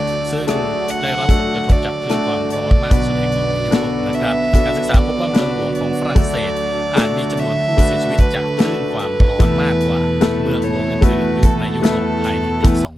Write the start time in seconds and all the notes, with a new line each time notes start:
Already playing: D2 D3 F#3 A3 D4 F#4 A4 D5
0.07 closed hi-hat
0.47 A3 D4 F#4 G#4 D5, cross-stick, closed hi-hat
0.55 A4
0.88 F#5, closed hi-hat
1.28 A3 D4 F#4 A4, kick, closed hi-hat
1.69 D5, kick, closed hi-hat
2.09 A3 D4 F#4 A4, cross-stick, closed hi-hat
2.50 D5, closed hi-hat
2.71 kick
2.90 B1 B2 F#3 B3 D4 F#4 B4, kick, closed hi-hat
3.32 closed hi-hat
3.71 B3 D4 F#4 A4, snare, closed hi-hat
4.13 E5, closed hi-hat
4.53 B3 D4 F#4 A4, kick, closed hi-hat
4.94 D5, kick, closed hi-hat
5.33 B3 D4 F#4 B4, snare, closed hi-hat
5.75 D5, closed hi-hat
6.15 D2 D3 A3 D4 F#4 A4, kick, closed hi-hat
6.57 closed hi-hat
6.96 A3 D4 F#4 A4, snare, closed hi-hat
7.37 E5, closed hi-hat
7.77 A3 D4 F#4 B4, kick, closed hi-hat
8.18 B4, kick, closed hi-hat
8.58 A3 D4 F#4 A4, snare, closed hi-hat
8.99 B4, closed hi-hat
9.20 kick
9.39 E2 B2 E3 A3 B3 E4 A4, kick, closed hi-hat
9.81 closed hi-hat
10.21 A3 B3 E4 A4, snare, closed hi-hat
10.62 C#5, closed hi-hat
11.01 A3 B3 E4 F#4 B4, kick, closed hi-hat
11.43 A4, kick, closed hi-hat
11.82 A3 B3 E4 A4 B4, snare, closed hi-hat
12.24 closed hi-hat
12.62 E2 E3 A3 B3 E4 A4 B4, kick, closed hi-hat